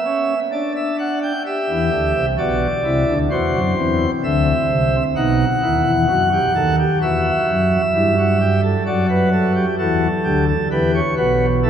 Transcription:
Already playing: E5
0.05 C#4
0.52 D4 D5
0.76 E5
0.99 F#5
1.23 G5
1.46 G4 E5
1.69 E2 E3
1.92 D2 D3
2.15 C2 C3
2.38 B1 B2 F#4 D5
2.84 C2 C3 E4
3.07 D2 D3
3.31 E2 E3 F#4 C5
3.54 F#2 F#3
3.77 E2 E3 C4
4.24 D2 D3 E5
4.69 C2 C3
5.16 B1 B2 D#4 F#5
5.62 D#2 D#3 E4
5.86 E2 E3
6.09 F#2 F#3 F#4
6.32 G4
6.55 D#2 D#3 A4
6.79 G4
7.02 E2 E3 F#4 E5
7.48 F#2 F#3
7.95 G2 G3 E4
8.18 F#4
8.41 G4
8.63 A4
8.86 F#2 F#3 F#4 D5
9.09 B4
9.33 A4
9.56 G4
9.79 E2 E3 F#4 A4
10.24 D2 D3 G4
10.48 A4
10.71 E2 E3 G4 B4
10.95 C#5
11.17 B1 B2 F#4 B4
11.63 E4 A4

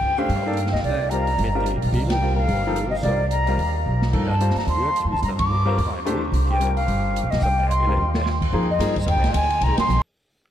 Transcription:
Already playing: G5
0.01 C#2
0.18 A3 D4 G4 C5 F5
0.29 G2, open hi-hat
0.46 A#3 D#4 A4 D5
0.57 closed hi-hat
0.66 snare
0.71 C#2 D#5, snare
0.83 C2 D5, open hi-hat
1.10 G3 C4 F4 A#4 A#5, closed hi-hat
1.27 open hi-hat
1.38 G1, open hi-hat
1.55 G3 C4 F4 A#4
1.66 closed hi-hat
1.75 A#1
1.82 B1, open hi-hat
1.92 C2, open hi-hat
2.10 G5, snare, ride
2.22 G3 C4 F4 A#4
2.38 F5
2.47 G1, open hi-hat
2.67 F3 A#3 D#4 A4
2.76 closed hi-hat
2.90 D#5
3.02 C2 G3 C4 F4 D5, open hi-hat
3.06 A#4
3.30 A#5, closed hi-hat
3.47 G3 C4 F4 A#4, open hi-hat
3.58 D#2, open hi-hat
3.86 B1
4.02 snare
4.13 G2 F3 A#3 D#4 A4, kick, crash
4.29 A5
4.41 G3 C4 F4 C5, closed hi-hat
4.50 snare
4.55 A#5, muted upright bass stroke, snare, open hi-hat
4.67 D#2 C6, open hi-hat
4.96 closed hi-hat
5.04 F2
5.11 D2 A5
5.22 G2 A#5, open hi-hat
5.38 D6, kick, ride
5.66 G3 C4 F4 A#4
5.78 D#2, open hi-hat
6.06 A3 D4 G4 C5, closed hi-hat
6.32 C2, open hi-hat
6.51 G5
6.60 G3 C4 F4 A#4, closed hi-hat
6.75 F5, open hi-hat
6.88 G1, open hi-hat
7.16 closed hi-hat
7.23 A#1
7.30 B1 D#5, snare, open hi-hat
7.42 C2 G5, open hi-hat
7.69 C6, closed hi-hat
7.87 G3 C4 F4 A#4
7.97 D#2
8.14 snare
8.26 snare
8.42 kick, crash
8.53 F2 F3 A#3 D#4 G#4
8.70 D#5
8.79 G2 F3 A#3 D#4 G#4, snare, hi-hat pedal, ride
8.96 kick, ride
9.06 D#2 G5, ride
9.16 C2
9.24 G#1, snare, ride
9.34 D2 G#5, hi-hat pedal, ride
9.50 ride
9.61 C2 A#5, ride
9.78 C6, muted upright bass stroke, snare, ride
9.89 A#1, hi-hat pedal
9.98 G#1

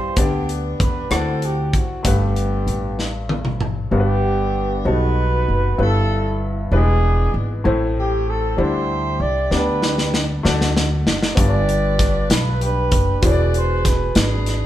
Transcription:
Already playing: G2 G3 C4 E4 G4 C5
0.16 D2 D3 B3 D4 G4 D5, kick, closed hi-hat
0.49 closed hi-hat
0.79 E2 B4, kick, cross-stick, closed hi-hat
1.10 D2 D3 C4 E4 F#4 A4 D5 F#5, cross-stick, closed hi-hat
1.42 G4, closed hi-hat
1.73 F#4, kick, closed hi-hat
2.03 G1 G2 A3 B3 G4 F#5, kick, closed hi-hat
2.07 D4 B4
2.36 closed hi-hat
2.67 A1, closed hi-hat
2.99 snare
3.29 high tom
3.45 mid tom
3.61 mid tom
3.91 G1 G2 G3 B3 D4 G4 A#4
4.00 B4
4.85 B1 B2 G3 B3 D#4 F#4 A4 B4
5.48 F#1
5.78 G1 G2 G3 B3 E4 B4
5.83 A4
6.71 E1 E3 G3 B3 D4 E4 G#4 B4
6.77 G#3
7.34 G#1
7.64 A1 A2 A3 C4 E4 C5
7.98 G4
8.28 A4
8.57 D2 D3 G3 D4 E4 C5
8.61 E4 G4
9.20 C2 D5
9.51 D2 D3 B3 D4 G4 B4 D5, snare
9.82 snare
9.98 snare
10.14 snare
10.43 D2 D3 A3 D4 F#4 D5, snare
10.61 snare
10.77 snare
11.06 F#1, snare
11.23 snare
11.35 G1 G2 B3 D4 G4 B4 D5, kick, closed hi-hat
11.39 D5
11.69 closed hi-hat
11.99 kick, snare, closed hi-hat
12.30 B1 B4, snare, closed hi-hat
12.61 D4 G4 B4, closed hi-hat
12.92 F#1, kick, closed hi-hat
13.22 E1 B2 E3 E4 G#4 B4 D5, kick, closed hi-hat
13.26 C5
13.32 D5
13.54 C5, closed hi-hat
13.85 B4, kick, snare, closed hi-hat
14.15 G#1 D4 G#4, snare, closed hi-hat
14.20 B4
14.46 snare, closed hi-hat

